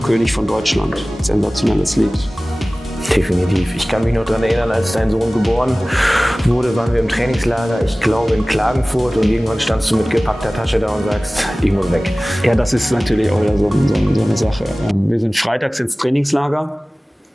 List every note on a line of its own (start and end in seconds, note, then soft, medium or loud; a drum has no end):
0.00 0.21 A#2 medium
0.00 0.18 A#2 loud
0.00 0.21 C#3 medium
0.00 2.10 F3 medium
0.00 0.10 A#3 medium
0.00 0.10 C#4 medium
0.00 0.21 C#4 medium
0.00 0.10 F4 medium
0.00 2.10 F4 medium
0.00 0.10 A#4 medium
0.00 0.10 D#5 loud
0.00 open hi-hat loud
0.13 0.22 A#3 loud
0.13 0.22 C#4 medium
0.13 0.22 F4 medium
0.13 0.22 A#4 medium
0.13 0.22 C#5 loud
0.13 closed hi-hat soft
0.25 2.12 D#3 medium
0.25 2.12 G#3 medium
0.25 0.46 C#4 loud
0.25 2.12 C#4 medium
0.25 0.46 D#4 medium
0.25 0.46 F4 medium
0.25 0.46 G#4 medium
0.25 0.46 C#5 loud
0.25 kick loud
0.25 closed hi-hat loud
0.37 closed hi-hat soft
0.48 0.65 C#2 loud
0.48 0.81 C#4 medium
0.48 0.81 D#4 medium
0.48 0.81 F4 medium
0.48 0.81 G#4 medium
0.48 0.81 F5 medium
0.48 open hi-hat loud
0.48 high woodblock medium
0.60 closed hi-hat soft
0.72 kick loud
0.72 snare loud
0.72 closed hi-hat loud
0.84 1.05 C#4 medium
0.84 1.05 D#4 medium
0.84 1.05 F4 medium
0.84 1.05 G#4 medium
0.84 1.05 C#5 loud
0.84 closed hi-hat soft
0.84 high woodblock medium
0.96 1.12 G#1 medium
0.96 snare soft
0.96 open hi-hat loud
1.08 1.17 C#4 medium
1.08 1.17 D#4 medium
1.08 1.17 F4 medium
1.08 1.17 G#4 medium
1.08 1.17 C#5 loud
1.08 closed hi-hat soft
1.19 1.40 C#4 loud
1.19 1.40 D#4 medium
1.19 1.40 F4 medium
1.19 1.40 G#4 medium
1.19 1.40 C#5 loud
1.19 kick loud
1.19 closed hi-hat loud
1.31 closed hi-hat soft
1.43 1.60 B1 loud
1.43 open hi-hat loud
1.55 1.72 C#4 medium
1.55 1.72 D#4 medium
1.55 1.72 F4 medium
1.55 1.72 G#4 medium
1.55 1.72 D#5 loud
1.55 closed hi-hat soft
1.67 kick loud
1.67 snare loud
1.67 closed hi-hat loud
1.78 1.99 C#4 medium
1.78 1.99 D#4 medium
1.78 1.99 F4 medium
1.78 1.99 G#4 medium
1.78 1.99 D#5 medium
1.78 closed hi-hat soft
1.90 2.07 G#1 medium
1.90 open hi-hat loud
2.02 2.11 C#4 loud
2.02 2.11 D#4 medium
2.02 2.11 F4 medium
2.02 2.11 G#4 medium
2.02 2.11 B4 loud
2.02 closed hi-hat soft
2.14 7.77 A#2 medium
2.14 4.01 D#3 medium
2.14 5.88 F#3 medium
2.14 2.35 A#3 loud
2.14 2.35 D#4 medium
2.14 4.01 D#4 medium
2.14 2.35 F#4 medium
2.14 5.88 F#4 medium
2.14 2.35 A#4 medium
2.14 2.35 D#5 loud
2.14 kick loud
2.14 closed hi-hat medium
2.14 crash loud
2.26 closed hi-hat soft
2.37 2.54 D#2 loud
2.37 2.70 A#3 medium
2.37 2.70 D#4 medium
2.37 2.70 F#4 medium
2.37 2.70 A#4 medium
2.37 2.70 F#5 medium
2.37 open hi-hat loud
2.37 high woodblock medium
2.49 closed hi-hat medium
2.61 kick loud
2.61 snare loud
2.61 closed hi-hat medium
2.73 2.94 A#3 medium
2.73 2.94 D#4 medium
2.73 2.94 F#4 medium
2.73 2.94 A#4 medium
2.73 2.94 D#5 medium
2.73 high woodblock medium
2.85 3.01 D#1 medium
2.85 open hi-hat loud
2.96 3.06 A#3 medium
2.96 3.06 D#4 medium
2.96 3.06 F#4 medium
2.96 3.06 A#4 medium
2.96 3.06 D#5 loud
2.96 closed hi-hat medium
3.08 3.29 A#3 loud
3.08 3.29 D#4 medium
3.08 3.29 F#4 medium
3.08 3.29 A#4 medium
3.08 3.29 D#5 loud
3.08 kick loud
3.08 closed hi-hat medium
3.20 closed hi-hat soft
3.32 3.49 C#2 loud
3.32 3.65 A#3 medium
3.32 3.65 D#4 medium
3.32 3.65 F#4 medium
3.32 3.65 A#4 medium
3.32 3.65 F#5 medium
3.32 open hi-hat loud
3.44 closed hi-hat medium
3.56 kick loud
3.56 snare loud
3.56 closed hi-hat medium
3.67 3.88 A#3 medium
3.67 3.88 D#4 medium
3.67 3.88 F#4 medium
3.67 3.88 A#4 medium
3.67 3.88 F5 loud
3.67 closed hi-hat soft
3.79 3.96 D#1 medium
3.79 open hi-hat loud
3.91 4.00 A#3 loud
3.91 4.00 D#4 medium
3.91 4.00 F#4 medium
3.91 4.00 A#4 medium
3.91 4.00 D#5 loud
3.91 closed hi-hat medium
4.03 9.66 C#3 medium
4.03 4.24 A#3 loud
4.03 7.77 C#4 medium
4.03 4.24 C#4 medium
4.03 4.24 F#4 medium
4.03 4.24 A#4 medium
4.03 4.24 C#5 loud
4.03 kick loud
4.03 closed hi-hat medium
4.15 closed hi-hat soft
4.26 4.43 F#1 loud
4.26 4.59 A#3 medium
4.26 4.59 C#4 medium
4.26 4.59 F#4 medium
4.26 4.59 A#4 medium
4.26 4.59 F#5 medium
4.26 open hi-hat loud
4.26 high woodblock medium
4.38 closed hi-hat medium
4.50 kick loud
4.50 snare loud
4.50 closed hi-hat medium
4.62 4.83 A#3 medium
4.62 4.83 C#4 medium
4.62 4.83 F#4 medium
4.62 4.83 A#4 medium
4.62 4.83 C#5 loud
4.62 high woodblock medium
4.74 4.91 F#2 medium
4.74 snare soft
4.74 open hi-hat loud
4.86 4.95 A#3 medium
4.86 4.95 C#4 medium
4.86 4.95 F#4 medium
4.86 4.95 A#4 medium
4.86 4.95 C#5 loud
4.86 closed hi-hat medium
4.97 5.18 A#3 medium
4.97 5.18 C#4 medium
4.97 5.18 F#4 medium
4.97 5.18 A#4 medium
4.97 5.18 C#5 loud
4.97 kick loud
4.97 closed hi-hat medium
5.09 closed hi-hat soft
5.21 5.38 C#2 medium
5.21 5.54 A#3 medium
5.21 5.54 C#4 medium
5.21 5.54 F#4 medium
5.21 5.54 A#4 medium
5.21 5.54 F#5 medium
5.21 open hi-hat loud
5.33 closed hi-hat medium
5.45 kick loud
5.45 snare loud
5.45 closed hi-hat medium
5.56 5.77 A#3 medium
5.56 5.77 C#4 medium
5.56 5.77 F#4 medium
5.56 5.77 A#4 medium
5.56 5.77 D#5 loud
5.56 closed hi-hat soft
5.68 5.85 F#2 medium
5.68 open hi-hat loud
5.80 5.89 A#3 medium
5.80 5.89 C#4 medium
5.80 5.89 F#4 medium
5.80 5.89 A#4 medium
5.80 5.89 C#5 loud
5.80 closed hi-hat medium
5.92 9.66 F3 medium
5.92 6.13 A#3 loud
5.92 6.13 C#4 medium
5.92 6.13 F4 medium
5.92 9.66 F4 medium
5.92 6.13 A#4 loud
5.92 6.13 C#5 loud
5.92 kick loud
5.92 closed hi-hat medium
6.04 closed hi-hat soft
6.15 6.32 A#1 loud
6.15 6.48 A#3 medium
6.15 6.48 C#4 medium
6.15 6.48 F4 medium
6.15 6.48 A#4 medium
6.15 6.48 F5 medium
6.15 open hi-hat loud
6.15 high woodblock medium
6.27 closed hi-hat medium
6.39 kick loud
6.39 snare loud
6.39 closed hi-hat medium
6.51 6.72 A#3 medium
6.51 6.72 C#4 medium
6.51 6.72 F4 medium
6.51 6.72 A#4 medium
6.51 6.72 C#5 loud
6.51 high woodblock medium
6.63 6.79 A#2 medium
6.63 open hi-hat loud
6.75 6.84 A#3 medium
6.75 6.84 C#4 medium
6.75 6.84 F4 medium
6.75 6.84 A#4 medium
6.75 6.84 C#5 loud
6.75 closed hi-hat medium
6.86 7.07 A#3 medium
6.86 7.07 C#4 medium
6.86 7.07 F4 medium
6.86 7.07 A#4 medium
6.86 7.07 C#5 loud
6.86 kick loud
6.86 closed hi-hat medium
6.98 closed hi-hat soft
7.10 7.27 G#1 loud
7.10 7.43 A#3 medium
7.10 7.43 C#4 medium
7.10 7.43 F4 medium
7.10 7.43 A#4 medium
7.10 7.43 F5 medium
7.10 open hi-hat loud
7.22 closed hi-hat soft
7.34 kick loud
7.34 snare loud
7.34 closed hi-hat medium
7.45 7.66 A#3 loud
7.45 7.66 C#4 medium
7.45 7.66 F4 medium
7.45 7.66 A#4 medium
7.45 7.66 D#5 loud
7.45 closed hi-hat soft
7.57 7.74 A#2 medium
7.57 open hi-hat loud
7.69 7.78 A#3 loud
7.69 7.78 C#4 medium
7.69 7.78 F4 medium
7.69 7.78 A#4 medium
7.69 7.78 C#5 loud
7.69 closed hi-hat medium
7.81 9.68 G#3 medium
7.81 8.02 C#4 loud
7.81 8.02 D#4 medium
7.81 11.55 D#4 medium
7.81 8.02 F4 medium
7.81 8.02 G#4 medium
7.81 8.02 C#5 loud
7.81 kick loud
7.81 closed hi-hat medium
7.93 closed hi-hat soft
8.04 8.21 C#2 loud
8.04 8.37 C#4 medium
8.04 8.37 D#4 medium
8.04 8.37 F4 medium
8.04 8.37 G#4 medium
8.04 8.37 F5 medium
8.04 open hi-hat loud
8.04 high woodblock medium
8.16 closed hi-hat medium
8.28 kick loud
8.28 snare loud
8.28 closed hi-hat medium
8.40 8.61 C#4 medium
8.40 8.61 D#4 medium
8.40 8.61 F4 medium
8.40 8.61 G#4 medium
8.40 8.61 C#5 loud
8.40 closed hi-hat soft
8.40 high woodblock medium
8.52 8.68 G#1 medium
8.52 snare soft
8.52 open hi-hat loud
8.64 8.73 C#4 medium
8.64 8.73 D#4 medium
8.64 8.73 F4 medium
8.64 8.73 G#4 medium
8.64 8.73 C#5 loud
8.64 closed hi-hat medium
8.75 8.96 C#4 loud
8.75 8.96 D#4 medium
8.75 8.96 F4 medium
8.75 8.96 G#4 medium
8.75 8.96 C#5 loud
8.75 kick loud
8.75 closed hi-hat medium
8.87 open hi-hat medium
8.99 9.16 G#1 medium
8.99 open hi-hat loud
9.11 9.28 C#4 medium
9.11 9.28 D#4 medium
9.11 9.28 F4 medium
9.11 9.28 G#4 medium
9.11 9.28 D#5 loud
9.11 closed hi-hat soft
9.23 kick loud
9.23 snare loud
9.23 closed hi-hat medium
9.35 9.55 C#4 medium
9.35 9.55 D#4 medium
9.35 9.55 F4 medium
9.35 9.55 G#4 medium
9.35 9.55 D#5 medium
9.35 closed hi-hat soft
9.46 9.63 C#2 medium
9.46 open hi-hat loud
9.58 9.67 C#4 loud
9.58 9.67 D#4 medium
9.58 9.67 F4 medium
9.58 9.67 G#4 medium
9.58 9.67 B4 loud
9.58 closed hi-hat medium
9.70 11.57 A#2 medium
9.70 11.57 D#3 medium
9.70 13.44 F#3 medium
9.70 9.91 A#3 loud
9.70 9.91 D#4 medium
9.70 13.44 F#4 medium
9.70 9.91 F#4 medium
9.70 9.91 A#4 medium
9.70 9.91 D#5 loud
9.70 kick loud
9.70 closed hi-hat medium
9.82 closed hi-hat soft
9.93 10.10 D#2 loud
9.93 10.15 F#3 medium
9.93 10.15 A#3 medium
9.93 10.26 A#3 medium
9.93 10.16 D#4 medium
9.93 10.26 D#4 medium
9.93 10.26 F#4 medium
9.93 10.16 F#4 loud
9.93 10.26 A#4 medium
9.93 10.26 F#5 medium
9.93 open hi-hat loud
9.93 high woodblock medium
10.05 closed hi-hat medium
10.17 kick loud
10.17 snare loud
10.17 closed hi-hat medium
10.28 10.61 F#3 medium
10.28 10.61 A#3 medium
10.28 10.50 A#3 medium
10.28 10.50 D#4 medium
10.28 10.62 D#4 medium
10.28 10.50 F#4 medium
10.28 10.62 F#4 loud
10.28 10.50 A#4 medium
10.28 10.43 D#5 medium
10.28 10.50 D#5 medium
10.28 high woodblock medium
10.41 10.57 D#1 medium
10.41 open hi-hat loud
10.52 10.62 A#3 medium
10.52 10.62 D#4 medium
10.52 10.62 F#4 medium
10.52 10.62 A#4 medium
10.52 10.62 D#5 loud
10.52 closed hi-hat soft
10.64 11.08 F#3 medium
10.64 11.09 A#3 medium
10.64 10.85 A#3 loud
10.64 11.09 D#4 medium
10.64 10.85 D#4 medium
10.64 10.85 F#4 medium
10.64 11.09 F#4 medium
10.64 10.85 A#4 medium
10.64 10.85 D#5 loud
10.64 kick loud
10.64 closed hi-hat medium
10.76 closed hi-hat soft
10.88 11.05 C#2 loud
10.88 11.21 A#3 medium
10.88 11.21 D#4 medium
10.88 11.21 F#4 medium
10.88 11.21 A#4 medium
10.88 11.21 F#5 loud
10.88 open hi-hat loud
11.00 closed hi-hat medium
11.11 11.44 F#3 medium
11.11 11.44 A#3 medium
11.11 11.44 D#4 medium
11.11 11.44 F#4 loud
11.11 kick loud
11.11 snare loud
11.11 closed hi-hat medium
11.23 11.44 A#3 loud
11.23 11.44 D#4 medium
11.23 11.44 F#4 medium
11.23 11.44 A#4 medium
11.23 11.44 F5 loud
11.23 closed hi-hat soft
11.35 11.52 D#1 medium
11.35 open hi-hat loud
11.46 11.79 F#3 medium
11.46 11.80 A#3 medium
11.46 11.56 A#3 loud
11.46 11.80 C#4 medium
11.46 11.56 D#4 medium
11.46 11.56 F#4 medium
11.46 11.80 G#4 medium
11.46 11.56 A#4 medium
11.46 11.56 D#5 loud
11.46 closed hi-hat medium
11.59 14.91 A#2 medium
11.59 14.91 C#3 medium
11.59 11.80 A#3 loud
11.59 11.80 C#4 medium
11.59 14.91 C#4 medium
11.59 11.80 F#4 medium
11.59 11.80 A#4 medium
11.59 11.80 C#5 loud
11.59 kick loud
11.59 closed hi-hat medium
11.70 11.78 D#5 medium
11.70 closed hi-hat soft
11.82 11.99 F#1 loud
11.82 12.04 F#3 medium
11.82 12.04 A#3 medium
11.82 12.15 A#3 medium
11.82 12.15 C#4 medium
11.82 12.05 C#4 medium
11.82 12.15 F#4 medium
11.82 12.05 F#4 medium
11.82 12.15 A#4 medium
11.82 11.90 D#5 medium
11.82 12.15 F#5 medium
11.82 open hi-hat loud
11.82 high woodblock medium
11.94 12.30 C#5 loud
11.94 closed hi-hat medium
12.06 kick loud
12.06 snare loud
12.06 closed hi-hat medium
12.17 12.50 F#3 medium
12.17 12.50 A#3 medium
12.17 12.39 A#3 medium
12.17 12.39 C#4 medium
12.17 12.51 C#4 medium
12.17 12.39 F#4 medium
12.17 12.51 F#4 loud
12.17 12.39 A#4 medium
12.17 12.39 C#5 loud
12.17 high woodblock medium
12.30 12.46 F#2 medium
12.30 snare soft
12.30 open hi-hat loud
12.41 12.50 A#3 medium
12.41 12.50 C#4 medium
12.41 12.50 F#4 medium
12.41 12.50 A#4 medium
12.41 12.50 C#5 loud
12.41 closed hi-hat medium
12.53 12.97 F#3 medium
12.53 12.98 A#3 medium
12.53 12.74 A#3 loud
12.53 12.74 C#4 medium
12.53 12.98 C#4 medium
12.53 12.74 F#4 medium
12.53 12.98 F#4 medium
12.53 12.74 A#4 medium
12.53 12.74 C#5 loud
12.53 kick loud
12.53 closed hi-hat medium
12.65 closed hi-hat soft
12.77 12.94 C#2 medium
12.77 13.09 A#3 medium
12.77 13.09 C#4 medium
12.77 13.09 F#4 medium
12.77 13.09 A#4 medium
12.77 13.09 F#5 medium
12.77 open hi-hat loud
12.89 closed hi-hat medium
13.00 13.33 F#3 medium
13.00 13.33 A#3 medium
13.00 13.33 C#4 medium
13.00 13.33 F#4 loud
13.00 kick loud
13.00 snare loud
13.00 closed hi-hat medium
13.12 13.33 A#3 loud
13.12 13.33 C#4 medium
13.12 13.33 F#4 medium
13.12 13.33 A#4 medium
13.12 13.33 D#5 loud
13.12 closed hi-hat soft
13.24 13.41 F#2 medium
13.24 open hi-hat loud
13.35 13.68 F3 medium
13.35 13.68 A#3 medium
13.35 13.45 A#3 loud
13.35 13.45 C#4 medium
13.35 13.69 C#4 medium
13.35 13.45 F#4 medium
13.35 13.69 G#4 medium
13.35 13.45 A#4 medium
13.35 13.45 C#5 loud
13.35 closed hi-hat medium
13.48 14.91 F3 medium
13.48 13.69 A#3 loud
13.48 13.69 C#4 medium
13.48 13.69 F4 loud
13.48 14.91 F4 medium
13.48 13.69 A#4 medium
13.48 13.69 C#5 loud
13.48 kick loud
13.48 closed hi-hat medium
13.60 closed hi-hat soft
13.71 13.88 A#1 loud
13.71 13.93 F3 medium
13.71 13.93 A#3 medium
13.71 14.04 A#3 medium
13.71 14.04 C#4 medium
13.71 13.94 C#4 medium
13.71 14.04 F4 medium
13.71 13.94 F4 loud
13.71 14.04 A#4 medium
13.71 14.04 F5 medium
13.71 open hi-hat loud
13.71 high woodblock medium
13.83 closed hi-hat medium
13.95 kick loud
13.95 snare loud
13.95 closed hi-hat medium
14.06 14.39 F3 loud
14.06 14.39 A#3 medium
14.06 14.28 A#3 medium
14.06 14.28 C#4 medium
14.06 14.40 C#4 medium
14.06 14.28 F4 medium
14.06 14.40 F4 loud
14.06 14.28 A#4 medium
14.06 14.28 C#5 loud
14.06 high woodblock medium
14.19 14.35 A#2 medium
14.19 open hi-hat medium
14.30 14.39 A#3 medium
14.30 14.39 C#4 medium
14.30 14.39 F4 medium
14.30 14.39 A#4 medium
14.30 14.39 C#5 loud
14.30 closed hi-hat medium
14.42 14.86 F3 medium
14.42 14.87 A#3 medium
14.42 14.63 A#3 loud
14.42 14.63 C#4 medium
14.42 14.87 C#4 medium
14.42 14.63 F4 medium
14.42 14.87 F4 medium
14.42 14.63 A#4 medium
14.42 14.63 C#5 loud
14.42 kick loud
14.42 closed hi-hat medium
14.54 closed hi-hat soft
14.66 14.83 G#1 medium
14.66 14.91 A#3 medium
14.66 14.91 C#4 medium
14.66 14.91 F4 medium
14.66 14.91 A#4 medium
14.66 14.91 F5 medium
14.66 open hi-hat loud
14.78 closed hi-hat medium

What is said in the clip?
König von Deutschland. Sensationelles Lied. Definitiv. Ich kann mich noch daran erinnern, als dein Sohn geboren wurde, waren wir im Trainingslager, ich glaube in Klagenfurt und irgendwann standst du mit gepackter Tasche da und sagst, ich muss weg. Ja, das ist natürlich auch wieder so, so, so eine Sache. Ähm, wir sind freitags ins Trainingslager